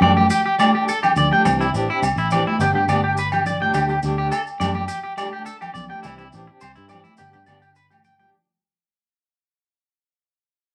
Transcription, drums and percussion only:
0.01 low conga medium
0.01 low agogo medium
0.16 high conga medium
0.30 maracas medium
0.59 high conga medium
0.59 low agogo medium
0.59 maracas medium
0.88 maracas medium
1.03 low conga medium
1.03 low agogo medium
1.03 maracas soft
1.16 low conga medium
1.16 maracas medium
1.33 high conga medium
1.45 low agogo medium
1.45 maracas medium
1.61 maracas soft
1.74 maracas medium
2.03 low agogo medium
2.03 maracas medium
2.17 maracas soft
2.31 low conga medium
2.31 low agogo medium
2.31 maracas medium
2.47 high conga medium
2.60 maracas medium
2.88 high conga medium
2.88 low agogo medium
2.88 maracas medium
3.17 maracas medium
3.32 low conga medium
3.32 low agogo medium
3.32 maracas soft
3.46 low conga medium
3.46 maracas medium
3.62 high conga medium
3.74 low agogo medium
3.74 maracas medium
3.89 maracas soft
4.03 maracas medium
4.32 low agogo medium
4.32 maracas medium
4.47 maracas soft
4.61 low conga medium
4.61 low agogo medium
4.61 maracas medium
4.75 high conga medium
4.88 maracas medium
5.18 high conga medium
5.18 low agogo medium
5.18 maracas medium
5.46 maracas medium
5.62 low conga medium
5.62 low agogo medium
5.62 maracas soft
5.75 low conga medium
5.75 maracas medium
5.90 high conga medium
6.03 low agogo medium
6.03 maracas medium
6.18 maracas soft
6.32 maracas medium
6.61 low agogo medium
6.61 maracas medium
6.75 maracas soft
6.89 low conga medium
6.89 low agogo medium
6.89 maracas medium
7.04 high conga medium
7.04 maracas soft
7.17 maracas medium
7.33 maracas soft
7.46 high conga medium
7.46 low agogo medium
7.46 maracas medium
7.62 maracas soft
7.75 maracas medium
7.91 high conga medium
7.91 low conga medium
7.91 low agogo medium
7.91 maracas soft
8.04 low conga medium
8.04 maracas medium
8.20 high conga medium

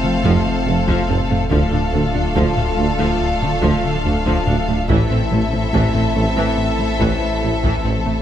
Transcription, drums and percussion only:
0.24 taiko medium
0.88 taiko medium
1.09 taiko low-mid medium
1.30 taiko low-mid medium
1.51 taiko loud
1.73 taiko low-mid medium
1.94 taiko low-mid medium
2.36 taiko medium
2.57 taiko low-mid medium
3.63 taiko medium
4.26 taiko medium
4.47 taiko low-mid medium
4.68 taiko low-mid medium
4.89 taiko loud
5.10 taiko low-mid medium
5.32 taiko low-mid medium
5.74 taiko medium
5.95 taiko low-mid medium
7.00 taiko medium
7.64 taiko medium
7.85 taiko low-mid medium
8.06 taiko low-mid medium

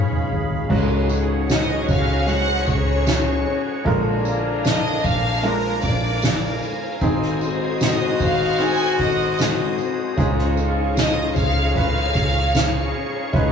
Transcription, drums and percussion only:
0.12 mid tom medium
0.31 floor tom medium
0.50 floor tom medium
0.70 kick loud
0.70 crash loud
1.09 ride medium
1.09 tambourine soft
1.49 snare loud
1.49 ride medium
1.49 tambourine medium
1.88 kick loud
1.88 ride medium
1.88 tambourine medium
2.09 ride soft
2.28 ride medium
2.28 tambourine soft
2.67 kick medium
2.67 ride medium
2.67 tambourine medium
2.87 ride soft
3.06 snare loud
3.06 ride medium
3.06 tambourine medium
3.46 ride medium
3.86 kick loud
3.86 ride medium
4.25 ride medium
4.25 tambourine medium
4.65 snare loud
4.65 ride medium
4.65 tambourine medium
5.04 kick medium
5.04 ride medium
5.04 tambourine medium
5.43 ride medium
5.43 tambourine soft
5.82 kick medium
5.82 ride medium
5.82 tambourine medium
6.03 ride soft
6.22 snare loud
6.22 ride medium
6.22 tambourine loud
6.62 ride medium
6.62 tambourine soft
7.01 kick loud
7.01 ride medium
7.01 tambourine soft
7.22 snare soft
7.41 ride medium
7.41 tambourine medium
7.81 snare loud
7.81 ride medium
7.81 tambourine medium
8.20 kick loud
8.20 ride medium
8.20 tambourine medium
8.60 ride medium
8.60 tambourine soft
8.99 kick medium
8.99 ride medium
8.99 tambourine medium
9.38 snare loud
9.38 ride medium
9.38 tambourine medium
9.78 ride medium
9.78 tambourine soft
10.18 kick loud
10.18 ride medium
10.18 tambourine soft
10.38 snare soft
10.57 ride medium
10.57 tambourine medium
10.97 snare loud
10.97 ride medium
10.97 tambourine medium
11.36 kick medium
11.36 ride medium
11.36 tambourine medium
11.57 ride soft
11.76 kick medium
11.76 ride medium
11.76 tambourine soft
12.14 kick medium
12.14 ride medium
12.14 tambourine medium
12.54 snare loud
12.54 ride medium
12.54 tambourine medium
12.94 ride medium
13.34 kick loud
13.34 ride medium

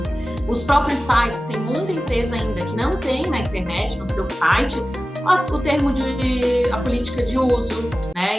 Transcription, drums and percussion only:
0.05 kick loud
0.05 closed hi-hat medium
0.37 kick loud
0.37 closed hi-hat medium
0.69 kick medium
0.69 closed hi-hat medium
0.90 snare loud
0.90 closed hi-hat medium
1.11 kick loud
1.22 closed hi-hat medium
1.54 cross-stick loud
1.54 closed hi-hat medium
1.75 closed hi-hat medium
2.08 kick loud
2.08 closed hi-hat medium
2.39 kick medium
2.39 cross-stick loud
2.39 closed hi-hat medium
2.60 closed hi-hat medium
2.81 kick loud
2.92 closed hi-hat medium
3.03 snare loud
3.14 closed hi-hat soft
3.21 cross-stick loud
3.21 closed hi-hat medium
3.21 open hi-hat medium
3.28 closed hi-hat medium
3.45 kick loud
3.45 closed hi-hat medium
3.78 kick loud
3.78 closed hi-hat medium
4.09 kick medium
4.09 closed hi-hat medium
4.30 snare loud
4.30 closed hi-hat medium
4.52 kick loud
4.62 closed hi-hat medium
4.94 cross-stick loud
4.94 closed hi-hat medium
5.16 closed hi-hat medium
5.48 kick loud
5.48 closed hi-hat medium
5.79 kick medium
5.79 closed hi-hat medium
6.01 closed hi-hat medium
6.22 kick loud
6.33 closed hi-hat medium
6.43 snare loud
6.54 closed hi-hat medium
6.64 cross-stick loud
6.64 closed hi-hat soft
6.64 open hi-hat medium
6.86 kick loud
6.86 closed hi-hat medium
7.18 kick loud
7.18 closed hi-hat medium
7.50 kick medium
7.50 closed hi-hat medium
7.71 snare loud
7.71 closed hi-hat medium
7.92 kick loud
8.03 closed hi-hat medium

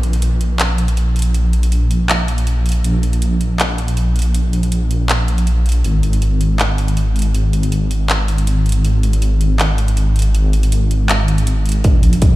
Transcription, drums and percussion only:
0.03 closed hi-hat medium
0.13 closed hi-hat medium
0.22 closed hi-hat medium
0.41 closed hi-hat medium
0.59 clap medium
0.59 closed hi-hat medium
0.78 closed hi-hat medium
0.88 closed hi-hat medium
0.97 closed hi-hat medium
1.16 closed hi-hat soft
1.19 closed hi-hat medium
1.22 closed hi-hat medium
1.34 closed hi-hat medium
1.53 closed hi-hat medium
1.63 closed hi-hat medium
1.72 closed hi-hat medium
1.91 closed hi-hat medium
2.10 clap medium
2.10 closed hi-hat medium
2.28 closed hi-hat medium
2.38 closed hi-hat medium
2.47 closed hi-hat medium
2.66 closed hi-hat soft
2.69 closed hi-hat medium
2.72 closed hi-hat medium
2.84 closed hi-hat medium
3.03 closed hi-hat medium
3.13 closed hi-hat medium
3.22 closed hi-hat medium
3.41 closed hi-hat medium
3.60 clap medium
3.60 closed hi-hat medium
3.78 closed hi-hat medium
3.88 closed hi-hat medium
3.97 closed hi-hat medium
4.16 closed hi-hat soft
4.19 closed hi-hat medium
4.22 closed hi-hat medium
4.34 closed hi-hat medium
4.53 closed hi-hat medium
4.63 closed hi-hat medium
4.72 closed hi-hat medium
4.91 closed hi-hat medium
5.09 clap medium
5.09 closed hi-hat medium
5.28 closed hi-hat medium
5.38 closed hi-hat medium
5.47 closed hi-hat medium
5.66 closed hi-hat soft
5.69 closed hi-hat medium
5.72 closed hi-hat medium
5.84 closed hi-hat medium
6.03 closed hi-hat medium
6.13 closed hi-hat medium
6.22 closed hi-hat medium
6.41 closed hi-hat medium
6.59 clap medium
6.59 closed hi-hat medium
6.78 closed hi-hat medium
6.88 closed hi-hat medium
6.97 closed hi-hat medium
7.16 closed hi-hat soft
7.19 closed hi-hat medium
7.22 closed hi-hat medium
7.35 closed hi-hat medium
7.53 closed hi-hat medium
7.63 closed hi-hat medium
7.72 closed hi-hat medium
7.91 closed hi-hat medium
8.10 clap medium
8.10 closed hi-hat medium
8.28 closed hi-hat medium
8.38 closed hi-hat medium
8.47 closed hi-hat medium
8.66 closed hi-hat soft
8.69 closed hi-hat medium
8.72 closed hi-hat medium
8.85 closed hi-hat medium
9.03 closed hi-hat medium
9.13 closed hi-hat medium
9.22 closed hi-hat medium
9.41 closed hi-hat medium
9.59 clap medium
9.59 closed hi-hat medium
9.78 closed hi-hat medium
9.88 closed hi-hat medium
9.97 closed hi-hat medium
10.16 closed hi-hat soft
10.19 closed hi-hat medium
10.22 closed hi-hat medium
10.35 closed hi-hat medium
10.53 closed hi-hat medium
10.63 closed hi-hat medium
10.72 closed hi-hat medium
10.91 closed hi-hat medium
11.09 clap medium
11.09 closed hi-hat medium
11.28 closed hi-hat medium
11.38 closed hi-hat medium
11.47 closed hi-hat medium
11.66 closed hi-hat soft
11.69 closed hi-hat medium
11.72 closed hi-hat medium
11.84 kick medium
11.84 closed hi-hat medium
12.03 closed hi-hat medium
12.13 closed hi-hat medium
12.22 kick medium
12.22 closed hi-hat medium

